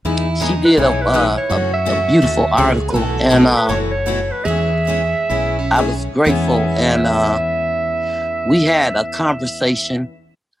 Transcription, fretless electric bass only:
X:1
M:4/4
L:1/8
Q:"Swing" 1/4=150
K:E
V:1 name="Fretless electric bass" clef=bass
E,,4 B,,,4 | F,,4 D,,2 C,,2 | B,,,4 F,,,4 | E,,4 B,,,4 |
E,,8- | E,,8 |]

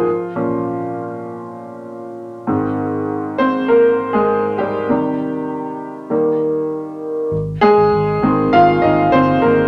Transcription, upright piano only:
X:1
M:4/4
L:1/16
Q:1/4=99
K:Ab
V:1 name="Upright piano"
[F,F]8- [F,F]2 z6 | z6 [Cc]2 [B,B]3 [A,A]3 [G,G]2- | [G,G]8- [G,G]2 z6 | z2 [A,A]6 [Ff]2 [Ee]2 [Cc]2 [B,B]2 |]
V:2 name="Upright piano" clef=bass
z2 [B,,F,D]2 z12 | [A,,E,C]6 z8 z2 | [C,E,G,]2 z6 [E,G,B,]6 z2 | z6 [E,A,C]8- [E,A,C]2 |]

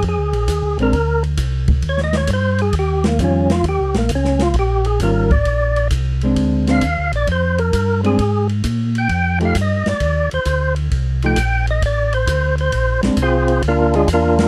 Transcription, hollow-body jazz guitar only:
X:1
M:4/4
L:1/8
Q:"Swing" 1/4=132
K:Bbmix
V:1 name="Hollow-body jazz guitar"
z3 [A,CD] z4 | z6 [E,G,_DF] z | z6 [E,G,_DF] z | z3 [A,CD]2 [A,CD] z2 |
z3 [A,CD] z4 | z [F,=A,EG] z6 | z [F,=A,EG] z6 | z [A,CD] z6 |]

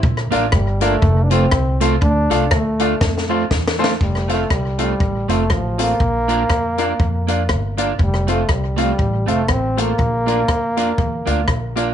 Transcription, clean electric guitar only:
X:1
M:4/4
L:1/8
Q:"Swing" 1/4=120
K:F
V:1 name="Clean electric guitar"
z [B,DF] z [B,DF] z [A,CF] z [A,CF] | z [A,DF] z [A,DF] z [A,CF] z [A,CF] | z [A,CF] z [A,CF] z [A,CF] z [A,CF] | z [B,DF] z [B,DF] z [B,DF] z [B,DF] |
z [A,CF] z [A,CF] z [A,CF] z [A,CF] | z [B,DF] z [B,DF] z [B,DF] z [B,DF] |]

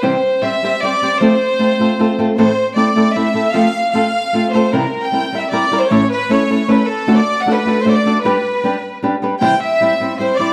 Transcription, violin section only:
X:1
M:3/4
L:1/16
Q:1/4=154
K:C
V:1 name="Violin section"
c4 e4 d4 | c8- c2 z2 | c4 d4 e4 | f4 f6 c2 |
_B3 g4 e d3 c | ^c2 B2 c4 B2 A2- | A d3 ^f B3 c d3 | B8 z4 |
g2 e6 c2 d2 |]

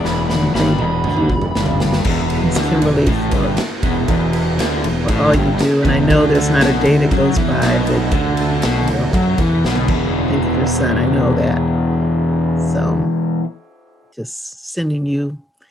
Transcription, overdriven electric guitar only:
X:1
M:4/4
L:1/8
Q:1/4=119
K:Emix
V:1 name="Overdriven electric guitar" clef=bass
E,,2 =G,, E,, D, E,, G,,2 | E,,2 D, E,, A,, =G,, z E,, | E,,2 D, E,, A,, =G,, z E,, | D,2 B,, D, F, E, B,,2 |
D,2 B,, D, F, E, B,, [E,,B,,E,]- | [E,,B,,E,]8- | [E,,B,,E,]8 |]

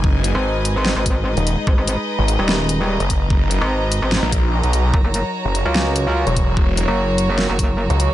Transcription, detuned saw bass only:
X:1
M:4/4
L:1/16
Q:1/4=147
K:G#m
V:1 name="Detuned saw bass" clef=bass
F,,,3 z8 z2 D,,,2 z | z4 z G,,,2 z6 F,,,3- | F,,,3 z6 A,,,4 B,,,3 | z4 z F,,,2 z6 E,,,3- |
E,,,3 z8 z2 C,,2 z |]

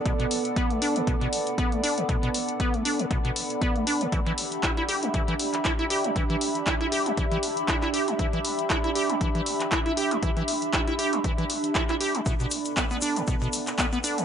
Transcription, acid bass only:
X:1
M:4/4
L:1/16
Q:"Swing 16ths" 1/4=118
K:Edor
V:1 name="Acid bass" clef=bass
B,, B,, z2 B, A, D D, B,, B,, z2 B, A, D D, | B,, B,, z2 B, A, D D, B,, B,, z2 B, A, D D, | E, E, z2 E E G G, E, E, z2 E E G G, | E, E, z2 E E G G, E, E, z2 E E G G, |
E, E, z2 E E G G, E, E, z2 E E G G, | E, E, z2 E E G G, E, E, z2 E E G G, | B,, B,, z2 B, B, D D, B,, B,, z2 B, B, D D, |]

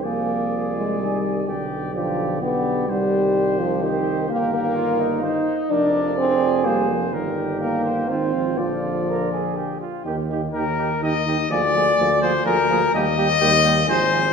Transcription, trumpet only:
X:1
M:3/4
L:1/8
Q:1/4=126
K:Cm
V:1 name="Trumpet"
d6 | d2 d2 d2 | c4 c2 | [K:Eb] B4 c2 |
d4 c2 | B2 B c c2 | d4- d z | z2 B2 e2 |
d3 c B2 | e4 c2 |]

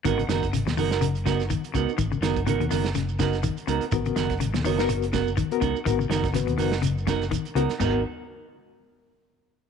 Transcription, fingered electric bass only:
X:1
M:4/4
L:1/16
Q:"Swing 16ths" 1/4=124
K:G#m
V:1 name="Fingered electric bass" clef=bass
G,,,2 F,,,2 G,,, D,, F,,,8 C,, z | G,,,2 F,,,2 G,,, D,, F,,,8 C,, z | G,,,2 F,,,2 G,,, D,, F,,,8 C,, z | G,,,2 F,,,2 G,,, D,, F,,,8 C,, z |
G,,,2 z12 z2 |]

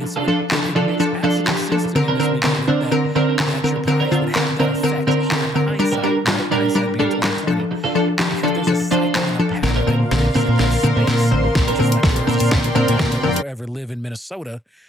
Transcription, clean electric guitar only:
X:1
M:4/4
L:1/16
Q:1/4=125
K:Bb
V:1 name="Clean electric guitar"
z [DFA] [DFA] z3 [DFA] [DFA] z2 [DFA] [DFA] z4 | z [CDB] [CDB] z3 [CDB] [CDB] z2 [CDB] [CDB] z4 | z [CDB] [CDB] z3 [CDB] [CDB] z2 [CDB] [CDB] z4 | z [DGB] [DGB] z3 [DGB] [DGB] z2 [DGB] [DGB] z4 |
z [DFA] [DFA] z3 [DFA] [DFA] z2 [DFA] [DFA] z4 | z [CDB] [CDB] z3 [CDB] [CDB] [CDB] z2 [CDB] z4 | z [CDB] [CDB] z3 [CDB] [CDB] z2 [CDB] [CDB] z4 |]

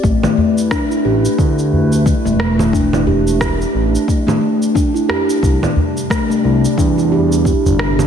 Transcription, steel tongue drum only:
X:1
M:4/4
L:1/16
Q:"Swing 16ths" 1/4=89
K:Am
V:1 name="Steel tongue drum"
A, A, A, z D E G z4 z A, A, A, z | D E G z4 z A, A, A, z D E G z | z4 A, A, A, z D E G z4 z |]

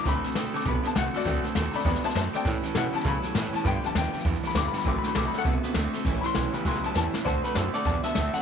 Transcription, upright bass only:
X:1
M:4/4
L:1/8
Q:"Swing" 1/4=200
K:Dmix
V:1 name="Upright bass" clef=bass
D,, z C,, z B,,, z C,, z | D,, z _E,, z =E,, z F,, z | A,, z B,, z ^C, z A,, z | G,, z _E,, z =E,, z D,, z |
A,,, z B,,, z C,, z D,, z | A,,, z B,,, z ^C,, z E,, z | D,, z F,, z E,, z D,, z |]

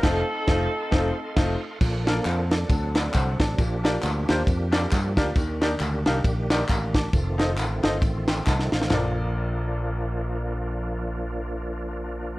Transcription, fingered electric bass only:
X:1
M:4/4
L:1/8
Q:"Swing" 1/4=135
K:Bb
V:1 name="Fingered electric bass" clef=bass
F,,, z F,,, z F,,, z F,,, z | B,,,2 F,,2 D,,2 C,, A,,, | B,,,2 D,, E,, F,,2 G,, D,, | E,,2 D,, C,, B,,,2 A,,,2 |
F,,,2 A,,, G,,, A,,,2 C,, A,,, | B,,,8- | B,,,8 |]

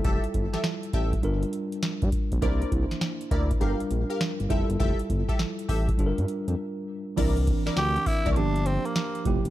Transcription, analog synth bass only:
X:1
M:4/4
L:1/16
Q:"Swing 16ths" 1/4=101
K:Gdor
V:1 name="Analog synth bass" clef=bass
F,,, z G,,, z3 A,,,2 G,,,2 z3 G,, z B,,, | C,,2 C,, z3 D,,2 G,,, B,,, B,,, z2 G,,, F,,, G,,, | F,,, z G,,, z3 A,,,2 G,,, G,, z F,, z4 | C,,3 z D,,2 z C,, G,,,4 z2 F,,, G,,, |]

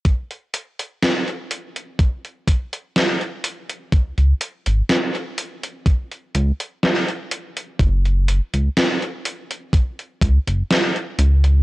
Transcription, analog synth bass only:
X:1
M:4/4
L:1/16
Q:1/4=62
K:C#mix
V:1 name="Analog synth bass" clef=bass
z16 | C,, C,, z G,,, z6 C,, z4 z | F,,,2 z C,, z6 C,, F,,, z2 C,,2 |]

